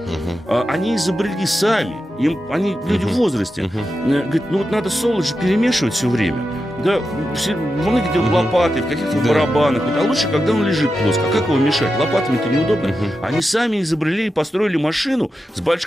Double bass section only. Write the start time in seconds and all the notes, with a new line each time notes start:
3.77 E2
4.57 D#2
5.36 E2
6.16 B1
6.97 D#2
7.77 D#2
8.58 E2
9.37 G1
10.15 G#1
10.95 G#1
11.73 A#1
12.51 A#1
13.32 B1